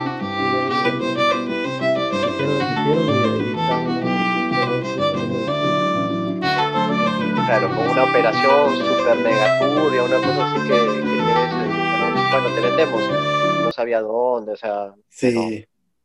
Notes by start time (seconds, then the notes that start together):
0.04 C4 D4 E4 F#4
0.21 G2 G4
0.36 C4 D4 E4
0.52 C4 D4 E4
0.68 B2 G4
0.84 G3 B3 E4 B4
1.00 G3 B3 E4 C5
1.16 B2 D5
1.29 G3 B3 E4 B4 C5
1.48 G3 B3 E4 B4
1.64 C3 C5
1.80 G3 C4 E4 E5
1.96 G3 C4 E4 D5
2.12 G2 C5
2.23 D5
2.27 G3 C4 E4 C5
2.39 B4 C5
2.44 G3 C4 E4
2.60 D3 F#4
2.76 A3 D4 F#4 A4
2.92 A3 D4 F#4 C5
3.07 A2 D5
3.23 A3 D4 F#4 C5
3.35 A3 C5
3.40 D4 F#4 B4
3.55 E2 A4
3.70 G3 B3 E4 G4
3.87 G3 B3 E4 F#4
4.03 B1 G4
4.19 G3 B3 E4
4.35 G3 B3 E4
4.51 C2 G4
4.62 C5
4.67 G3 C4 E4 B4
4.83 G3 C4 E4 C5
4.98 G1 D5
5.14 G3 C4 E4 C5
5.30 G3 C4 E4 C5
5.46 D2 D5
5.62 F#3 D4 E4
5.78 F#3 D4 E4
5.94 A1
6.09 F#3 D4 E4
6.26 F#3 D4 E4
6.41 D2 F#4
6.55 A4 B4
6.74 F#3 A3 D4 C5
6.90 F#3 A3 D4 D5
7.05 C5
7.21 F#3 A3 D4 B4
7.34 C2 A4 B4
7.52 G4
7.68 E3 C4 D4 F#4
7.84 E3 C4 D4 G4
8.16 E3 C4 D4
8.33 B2 G4
8.49 B4
8.64 G3 B3 E4 C5
8.80 G3 B3 E4 D5
8.98 C5
9.12 G3 B3 E4 B4
9.29 C3 C5
9.45 E5
9.60 G3 C4 E4 D5
9.76 G3 C4 E4 C5
10.08 G3 C4 E4
10.23 D3 F#4
10.39 A4
10.55 A3 D4 F#4 C5
10.71 A3 D4 F#4 D5
10.86 C5
11.02 A3 D4 F#4 B4
11.19 E2 A4
11.35 G4
11.46 G4
11.51 G3 B3 E4 F#4
11.66 G3 B3 E4 G4
11.99 G3 B3 E4 A4
12.14 C2 G4
12.30 B4
12.46 G3 C4 E4 C5
12.63 G3 C4 E4 D5
12.79 C5
12.94 G3 C4 E4 C5
13.10 D2 D5
13.43 F#3 D4 E4
13.57 F#3 D4 E4